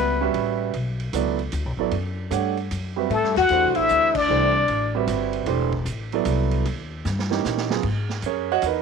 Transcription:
Already playing: upright bass C#2, grand piano G3 C#4 F#4 B4 E5, alto saxophone B3, muted trumpet B4
0.21 grand piano G3 C#4 F#4 B4 E5
0.34 upright bass A1, ride
0.73 upright bass B1, ride
1.00 ride
1.13 upright bass C#2, grand piano F#3 B3 E4 A4 D5, hi-hat pedal, ride
1.39 ride
1.52 upright bass D2, hi-hat pedal, ride
1.65 upright bass B1
1.77 upright bass A1, grand piano F#3 B3 E4 A4 D5
1.91 upright bass F#2, ride
2.31 upright bass G2, grand piano A3 D4 G4 C#5 F#5, hi-hat pedal, ride
2.57 ride
2.71 upright bass F#2, hi-hat pedal, ride
2.96 grand piano G3 C4 F#4 B4 E5
3.10 upright bass A2, alto saxophone A3, muted trumpet A4, ride
3.24 upright bass G2, snare
3.36 upright bass E2, alto saxophone F#4, muted trumpet F#5, snare, ride
3.49 upright bass E2, grand piano E3 A3 D4 G4 C5, hi-hat pedal, ride
3.64 upright bass C2
3.75 upright bass A1, alto saxophone E4, muted trumpet E5, ride
3.88 upright bass D2, hi-hat pedal
4.15 alto saxophone D4, muted trumpet D5, kick, crash
4.28 upright bass C2, grand piano E3 A3 D4 G4 C5
4.68 upright bass A1, ride
4.95 grand piano G3 C4 F#4 B4 E5
5.07 upright bass G1, hi-hat pedal, ride
5.33 ride
5.46 upright bass E1, grand piano E3 A3 D4 G4 C5, ride
5.73 kick
5.85 upright bass A1, hi-hat pedal, ride
6.12 grand piano F#3 B3 E4 A4 D5, ride
6.25 upright bass C2, hi-hat pedal, ride
6.51 ride
6.65 upright bass D#2, ride
7.05 upright bass G2, snare, hi-hat pedal
7.19 snare
7.29 grand piano E3 A#3 C#4 D#4 G4, snare
7.44 upright bass A#2, snare, hi-hat pedal
7.57 snare
7.70 grand piano C#3 F#3 B3 F4 G#4, snare
7.83 upright bass G#2, kick, crash
8.09 snare
8.22 upright bass F#2, grand piano C#4, hi-hat pedal, ride
8.26 grand piano G#4 A#4 C#5
8.52 grand piano F#4 C#5 D#5 F#5
8.62 upright bass E2, hi-hat pedal, ride
8.66 grand piano D#4 A#4 B4 D#5

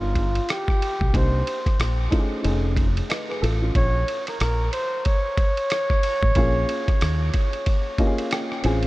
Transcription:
Already playing: fingered electric bass G1, upright piano B3 D4 D#4 F4, flugelhorn F4
0.15 kick, ride
0.35 ride
0.49 flugelhorn G4, cross-stick, hi-hat pedal, ride
0.68 kick, cross-stick
0.82 ride
1.01 fingered electric bass B1, kick
1.13 fingered electric bass C2, upright piano A#3 D4 D#4 G4, flugelhorn C5, kick, ride
1.47 ride
1.66 kick, cross-stick, ride
1.80 fingered electric bass A#1, cross-stick, hi-hat pedal, ride
2.10 upright piano A3 C#4 D#4 F4, kick, ride
2.18 upright piano G#4
2.43 fingered electric bass F1, upright piano A3 C#4 D#4 G#4, ride
2.77 kick, ride
2.97 ride
3.09 upright piano B4 D#5, cross-stick, hi-hat pedal, ride
3.29 upright piano G#4 B4, cross-stick
3.42 fingered electric bass A1, upright piano F4 A4, ride
3.62 upright piano C#4 F4
3.75 fingered electric bass A#1, flugelhorn C#5, kick, ride
4.08 ride
4.27 flugelhorn A#4, cross-stick, ride
4.40 fingered electric bass A#1, flugelhorn A#4, cross-stick, hi-hat pedal, ride
4.72 flugelhorn C5, ride
5.05 flugelhorn C#5, kick, ride
5.38 kick, ride
5.57 ride
5.70 cross-stick, hi-hat pedal, ride
5.90 kick, cross-stick
6.03 ride
6.23 fingered electric bass A1, kick
6.35 fingered electric bass A#1, upright piano A#3 C#4 F4 G#4, kick, ride
6.69 ride
6.88 kick, cross-stick, ride
7.01 fingered electric bass D#2, cross-stick, hi-hat pedal, ride
7.34 kick, ride
7.53 ride
7.66 kick, ride
7.98 upright piano A#3 C#4 F4 G4 D#5, kick, ride
8.06 upright piano G#4
8.18 upright piano F5, ride
8.31 upright piano G5, cross-stick, hi-hat pedal, ride
8.52 cross-stick
8.63 fingered electric bass A1, upright piano C4 C#4 F4 G#4 G#5, ride
8.83 ride

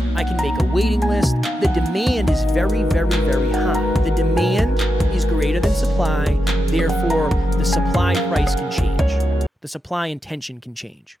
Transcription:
Already playing: 808-style bass B1, analog synth pad A#3 B3 D#4
0.18 felt piano F#5, closed hi-hat
0.39 felt piano A#5, closed hi-hat
0.60 808-style bass B1, kick, closed hi-hat
0.81 closed hi-hat
1.02 felt piano G#5, closed hi-hat
1.23 808-style bass B2, kick, closed hi-hat
1.43 felt piano F5, clap, closed hi-hat
1.65 808-style bass B1, felt piano F#5, kick, closed hi-hat
1.86 closed hi-hat
2.07 808-style bass B1, kick, closed hi-hat
2.27 808-style bass G#1, analog synth pad G#3 F#4 A#4 B4, felt piano D#5, kick, closed hi-hat
2.49 closed hi-hat
2.70 closed hi-hat
2.90 808-style bass G#1, kick, closed hi-hat
3.11 clap, closed hi-hat
3.33 closed hi-hat
3.54 felt piano F#5, closed hi-hat
3.75 felt piano A#5, closed hi-hat
3.96 808-style bass G#1, kick, closed hi-hat
4.17 closed hi-hat
4.37 808-style bass B2, felt piano G#5, closed hi-hat
4.58 808-style bass G#1, kick, closed hi-hat
4.79 clap, closed hi-hat
5.00 808-style bass G#1, kick, closed hi-hat
5.22 closed hi-hat
5.42 closed hi-hat
5.63 808-style bass F#1, analog synth pad F3 F#3 C#4 G#4 A#4, felt piano C#5, kick, closed hi-hat, crash
5.85 closed hi-hat
6.05 closed hi-hat
6.26 808-style bass F#1, kick, closed hi-hat
6.47 clap, closed hi-hat
6.68 closed hi-hat
6.79 cross-stick
6.89 felt piano F#5, closed hi-hat
7.10 felt piano A#5, closed hi-hat
7.31 808-style bass F#1, kick, closed hi-hat
7.52 closed hi-hat
7.73 felt piano G#5, closed hi-hat
7.94 808-style bass F#2, kick, cross-stick, closed hi-hat
8.15 felt piano F5, clap, closed hi-hat
8.35 808-style bass F#1, felt piano F#5, kick, closed hi-hat
8.47 cross-stick
8.57 closed hi-hat
8.78 808-style bass F#1, kick, closed hi-hat
8.99 808-style bass C#2, analog synth pad C#3 G#3 B3 D#4 F#4, felt piano C#5, kick, closed hi-hat
9.20 closed hi-hat
9.41 closed hi-hat

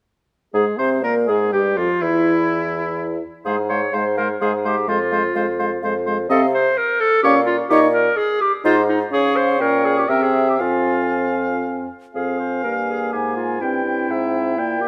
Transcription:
0.54 bassoon G#2, french horn G#3, clarinet G#4, oboe G#4, flute G#4
0.78 bassoon C3, french horn C4, oboe C5, clarinet C5, flute C5
1.03 bassoon A#2, french horn A#3, oboe A#4, clarinet A#4, flute A#4
1.27 bassoon G#2, french horn G#3, oboe G#4, clarinet G#4, flute G#4
1.52 bassoon G2, french horn G3, clarinet G4, oboe G4, flute G4
1.77 bassoon F2, french horn F3, oboe F4, clarinet F4, flute F4
2.01 bassoon E2, french horn E3, oboe E4, clarinet E4, flute E4
3.45 bassoon G#2, french horn G#3, clarinet G#4, oboe C5, flute F5
3.69 french horn G#3, oboe C5, clarinet C#5, flute F5
3.92 bassoon G#2, french horn G#3, oboe C5, clarinet C5, flute F5
4.16 french horn G#3, clarinet A#4, oboe C5, flute F5
4.41 bassoon G#2, french horn G#3, clarinet G#4, oboe C5, flute F5
4.65 french horn G#3, clarinet G4, oboe C5, flute F5
4.88 bassoon F2, french horn G#3, clarinet F4, oboe C5, flute F5
5.11 french horn G#3, oboe C5, flute F5
5.35 bassoon F2, french horn G#3, oboe C5, flute F5
5.59 french horn G#3, oboe C5, flute F5
5.83 bassoon F2, french horn G#3, oboe C5, flute F5
6.06 french horn G#3, oboe C5, flute F5
6.29 bassoon C3, french horn C4, clarinet A4, oboe D#5, flute F5
6.54 clarinet C5
6.78 clarinet A#4
7.00 clarinet A4
7.23 bassoon A#2, french horn C#4, clarinet G4, oboe C#5, flute F5
7.46 clarinet F4
7.70 bassoon A#2, french horn D#4, clarinet G4, oboe C#5, flute D#5
7.94 clarinet A#4
8.16 clarinet G#4
8.41 clarinet G4
8.64 bassoon G#2, french horn D#4, clarinet F4, oboe C5, flute D#5
8.89 clarinet D#4
9.11 bassoon C#3, french horn C#4, clarinet G#4, oboe C#5, flute F5
9.36 clarinet C5
9.59 bassoon A#2, french horn C#4, clarinet A#4, oboe C#5, flute G5
9.85 clarinet G#4
9.98 clarinet G4
10.08 bassoon C3, french horn C4, clarinet A#4, oboe E5, flute G5
10.22 clarinet G#4
10.50 clarinet G4
10.59 bassoon F2, french horn C4, clarinet F4, oboe F5, flute G#5
12.14 bassoon F2, french horn C4, clarinet G#4, oboe F5, flute G#5
12.39 clarinet C5
12.63 bassoon G2, french horn A#3, clarinet A#4
12.88 clarinet G#4
13.12 bassoon G#2, clarinet G4, oboe G#5
13.36 clarinet F4
13.60 bassoon G2, french horn C4, clarinet E4, flute G5, oboe G5
13.85 french horn C4
14.09 bassoon G#2, oboe E5
14.57 bassoon A#2, french horn A#3, flute G5, oboe G5
14.80 french horn A#3, clarinet G4

